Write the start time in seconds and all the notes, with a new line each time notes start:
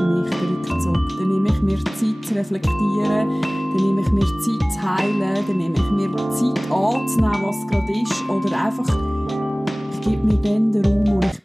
Already playing: D3 A3 C4 F4
0.32 D4, finger snap, snare, closed hi-hat
0.67 C4, closed hi-hat
0.71 E2
0.94 D4, kick
1.09 closed hi-hat
1.48 D2, kick, closed hi-hat
1.70 closed hi-hat
1.86 finger snap, snare, closed hi-hat
2.23 closed hi-hat
2.27 snare
2.62 D#3 G#3 C4, kick, closed hi-hat
2.68 C4 F4
3.02 D#3 G#3 C4, closed hi-hat
3.07 F4
3.43 C4, finger snap, snare, closed hi-hat
3.78 closed hi-hat
4.06 kick
4.21 D4, kick, closed hi-hat
4.60 G#3, kick, closed hi-hat
4.82 closed hi-hat
4.98 C4, finger snap, snare, closed hi-hat
5.35 closed hi-hat
5.40 snare
5.74 D3 A3 C4, kick, closed hi-hat
5.79 D4 F4
6.13 D3 A3 C4
6.18 F4, closed hi-hat
6.56 finger snap, snare, closed hi-hat
6.91 C4, closed hi-hat
7.19 kick
7.33 A3, closed hi-hat
7.72 A3, kick, closed hi-hat
7.94 closed hi-hat
8.05 D4
8.10 C4, finger snap, snare, closed hi-hat
8.47 closed hi-hat
8.51 snare
8.87 D2 D3 A3 C4 D4, kick, closed hi-hat
8.92 G4
9.26 D3 A3 C4, closed hi-hat
9.31 G4
9.67 finger snap, snare, closed hi-hat
10.02 C2, closed hi-hat
10.30 kick, closed hi-hat
10.45 closed hi-hat
10.84 C2 D5, kick, closed hi-hat
11.06 F5, closed hi-hat
11.22 G5, finger snap, snare, closed hi-hat